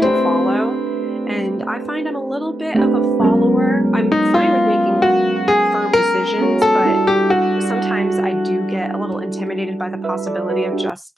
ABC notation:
X:1
M:4/4
L:1/16
Q:1/4=66
K:Edor
V:1 name="Grand piano"
=C8 z8 | z2 ^D ^E3 F2 ^G2 ^A3 =A2 =G | F8 z8 |]
V:2 name="Synth keys"
[A,=CDGB]6- [A,CDGB] z4 z [A,CDGB]2 [F,^G,B,^C^A]2- | [F,^G,B,C^A]4- [F,G,B,CA] z6 z [G,B,CFc]2 [=G,DEF=A]2- | [G,DEFA]4- [G,DEFA] z6 z [Be] [Ad] [FB] [DG] |]